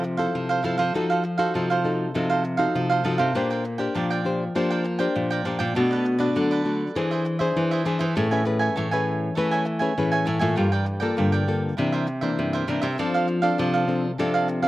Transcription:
Already playing: nylon-string guitar C3 F3
0.04 muted cavaquinho stroke
0.17 nylon-string guitar C4 E4 A4, cavaquinho A4 C5 F5
0.35 nylon-string guitar C3 F3
0.49 cavaquinho A4 C5 F5
0.63 nylon-string guitar F3 C4 E4 A4, cavaquinho E4 A4 C5 F5
0.78 nylon-string guitar F3, cavaquinho A4 C5 F5
0.94 nylon-string guitar F3 D#4 F#4 A4, cavaquinho D#4 A4 C5 F5
1.10 cavaquinho A4 C5 F5
1.24 muted cavaquinho stroke
1.38 nylon-string guitar D#4 F#4 A4, cavaquinho A4 C5 F5
1.54 nylon-string guitar C3 F3, cavaquinho D#4 A4 C5 F5
1.70 cavaquinho A4 C5 F5
1.84 nylon-string guitar D#4 F#4 A4
2.14 nylon-string guitar C3 F3 D#4 F#4 A4, cavaquinho D#4 A4 C5 F5
2.30 cavaquinho A4 C5 F5
2.44 muted cavaquinho stroke
2.57 nylon-string guitar D#4 F#4 A4, cavaquinho A4 C5 F5
2.75 nylon-string guitar C3 F3
2.90 cavaquinho A4 C5 F5
3.04 nylon-string guitar F3 D#4 F#4 A4, cavaquinho D#4 A4 C5 F5
3.18 nylon-string guitar C3, cavaquinho A4 C5 F5
3.35 nylon-string guitar A#2 A#3 D4 G4 C5, cavaquinho D4 A#4 D5 G5
3.50 cavaquinho A#4 D5 G5
3.64 muted cavaquinho stroke
3.78 nylon-string guitar D4 G4 C5, cavaquinho A#4 D5 G5
3.95 nylon-string guitar A#2 F3, cavaquinho D4 A#4 D5 G5
4.10 cavaquinho A#4 D5 G5
4.25 nylon-string guitar D4 G4 C5
4.55 nylon-string guitar F3 A#3 D4 G4 C5, cavaquinho D4 A#4 D5 G5
4.70 cavaquinho A#4 D5 G5
4.84 muted cavaquinho stroke
4.99 nylon-string guitar D4 G4 C5, cavaquinho A#4 D5 G5
5.16 nylon-string guitar A#2 F3
5.30 cavaquinho A#4 D5 G5
5.45 nylon-string guitar A#2 D4 G4 C5, cavaquinho D4 A#4 D5 G5
5.59 nylon-string guitar A#2, cavaquinho A#4 D5 G5
5.75 nylon-string guitar B2 A3 D4 F#4, cavaquinho D4 A4 B4 D5
5.91 cavaquinho A4 B4 D5
6.05 muted cavaquinho stroke
6.19 nylon-string guitar A3 D4 F#4, cavaquinho A4 B4 D5
6.35 nylon-string guitar D3 F#3, cavaquinho D4 A4 B4 D5
6.51 cavaquinho A4 B4 D5
6.65 nylon-string guitar A3 D4 F#4
6.95 nylon-string guitar E3 D4 G#4 C5, cavaquinho D4 G#4 C5 E5
7.11 cavaquinho G#4 C5 E5
7.25 muted cavaquinho stroke
7.39 nylon-string guitar D4 G#4 C5, cavaquinho G#4 C5 E5
7.56 nylon-string guitar E3
7.71 cavaquinho G#4 C5 E5
7.85 nylon-string guitar E3 D4 G#4 C5, cavaquinho D4 G#4 C5 E5
7.99 nylon-string guitar E3, cavaquinho G#4 C5 E5
8.15 nylon-string guitar A2 A3 C#4 G#4 B4, cavaquinho A4 C#5 E5 G#5
8.31 nylon-string guitar C#4 G#4 B4, cavaquinho C#5 E5 G#5
8.45 nylon-string guitar C#4 G#4 B4, muted cavaquinho stroke
8.59 cavaquinho C#5 E5 G#5
8.76 nylon-string guitar A2 E3, cavaquinho A4 C#5 E5 G#5
8.91 nylon-string guitar C#4 G#4 B4, cavaquinho C#5 E5 G#5
9.35 nylon-string guitar E3 A3 C#4 G#4 B4, cavaquinho A4 C#5 E5 G#5
9.51 cavaquinho C#5 E5 G#5
9.65 muted cavaquinho stroke
9.79 nylon-string guitar C#4 G#4 B4, cavaquinho C#5 E5 G#5
9.98 nylon-string guitar A2 E3 C#4 G#4 B4
10.12 cavaquinho C#5 E5 G#5
10.25 nylon-string guitar A2, cavaquinho A4 C#5 E5 G#5
10.39 nylon-string guitar A2 A#3 F4 A4, cavaquinho C#5 E5 G#5
10.56 nylon-string guitar G2 G3, cavaquinho F4 A#4 D5 G5
10.72 cavaquinho A#4 D5 G5
10.86 muted cavaquinho stroke
11.00 nylon-string guitar A#3 F4 A4, cavaquinho A#4 D5 G5
11.17 nylon-string guitar G2 D3, cavaquinho F4 A#4 D5 G5
11.32 cavaquinho A#4 D5 G5
11.48 nylon-string guitar A#3 F4 A4
11.77 nylon-string guitar C3 E3 A#3 D4, cavaquinho E4 A#4 C5 E5
11.92 cavaquinho A#4 C5 E5
12.07 muted cavaquinho stroke
12.21 nylon-string guitar E3 A#3 D4, cavaquinho A#4 C5 E5
12.39 nylon-string guitar G2 C3
12.53 cavaquinho A#4 C5 E5
12.68 nylon-string guitar C3 E3 A#3 D4, cavaquinho E4 A#4 C5 E5
12.82 nylon-string guitar C3, cavaquinho A#4 C5 E5
12.98 nylon-string guitar F3 C4 D4 A4, cavaquinho D4 A4 D5 F5
13.14 cavaquinho A4 D5 F5
13.27 muted cavaquinho stroke
13.42 nylon-string guitar C4 D4 A4, cavaquinho A4 D5 F5
13.58 nylon-string guitar C3 F3, cavaquinho D4 A4 D5 F5
13.74 cavaquinho A4 D5 F5
13.88 nylon-string guitar C4 D4 A4
14.18 nylon-string guitar C3 F3 C4 D4 A4, cavaquinho D4 A4 D5 F5
14.34 cavaquinho A4 D5 F5
14.48 muted cavaquinho stroke
14.62 nylon-string guitar C4 D4 A4, cavaquinho A4 D5 F5

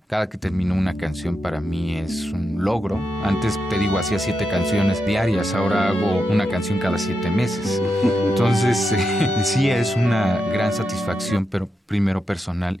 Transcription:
0.42 grand piano D2
0.85 grand piano D4
1.25 grand piano F#4
1.66 grand piano D4
2.08 grand piano A3
2.51 grand piano D4
2.92 grand piano D2, cello A3, viola F#4, violin A4
3.33 grand piano A3 F#4 A4
3.72 violin F#5
4.14 viola B4, violin E5
4.55 grand piano A3 F#4 A4
4.94 violin D5
5.33 grand piano F#2, cello F#3, viola A4, violin C#5
5.72 grand piano A3 F#4 A4
6.12 violin B4
6.49 cello F#3, viola A4, violin A4
6.88 grand piano A3 F#4 A4
7.64 grand piano G2, cello G3, viola G4, violin B4
8.04 grand piano G3 D4 D5
8.45 violin G5
8.84 violin F#5
9.25 grand piano G3 D4 D5
9.64 violin E5
10.05 grand piano A2, cello F#3, viola F#4, violin D5
10.46 grand piano F#3 D4 D5
11.28 grand piano A2, cello A3, viola C#5

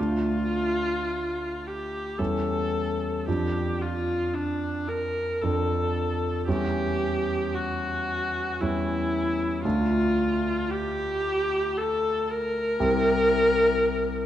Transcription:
0.00 grand piano D2 A3 D4 F4, viola F4
1.67 viola G4
2.19 grand piano E2 G3 C#4 E4, viola A4
3.28 grand piano F2 F3 D4, viola G4
3.81 viola F4
4.34 viola D4
4.88 viola A#4
5.41 grand piano F2 F3 D4, viola A4
6.48 grand piano E2 G3 C#4 E4, viola G4
7.54 viola F#4
8.61 grand piano E2 G3 C#4 E4, viola E4
9.64 grand piano D2 A3 D4 F4, viola F4
10.70 viola G4
11.77 viola A4
12.29 viola A#4
12.79 grand piano C2 C4 E4 G4

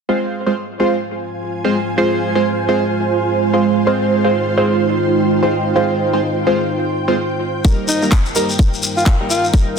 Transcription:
0.08 analog synth pad G#3 F4 C5, synth stab G#3 C4 F4 C5, ambient pad F4
0.47 synth stab G#3 C4 F4 C5
0.69 ambient pad G#5
0.78 synth stab G#3 C4 F4 C5, ambient pad C5
1.65 synth stab G#3 C4 F4 C5
1.98 synth stab G#3 C4 F4 C5
2.35 synth stab G#3 C4 F4 C5
2.69 synth stab G#3 C4 F4 C5
3.54 synth stab G#3 C4 F4 C5
3.84 synth stab G#3 C4 F4 C5, analog synth pad D#4, ambient pad G5
4.24 synth stab G#3 C4 F4 C5
4.57 synth stab G#3 C4 F4 C5
5.43 synth stab G#3 C4 F4 C5
5.76 synth stab G#3 C4 F4 C5
6.13 synth stab G#3 C4 F4 C5
6.47 synth stab G#3 C4 F4 C5
7.08 synth stab G#3 C4 F4 C5
7.65 analog synth pad G3 D#4 A#4, synth stab G3 A#3 D#4 A#4, ambient pad D#4, kick, shekere
7.88 alto saxophone D#4, shekere
8.02 synth stab G3 A#3 D#4 A#4, shekere
8.12 kick, clap, shekere
8.16 ambient pad A#4
8.26 shekere
8.35 synth stab G3 A#3 D#4 A#4, shekere
8.49 shekere
8.59 kick, shekere
8.74 shekere
8.83 shekere
8.97 alto saxophone F4, shekere
9.06 alto saxophone F4, kick, clap
9.20 synth stab G3 A#3 D#4 A#4
9.30 alto saxophone F4, shekere
9.44 shekere
9.54 synth stab G3 A#3 D#4 A#4, kick, shekere

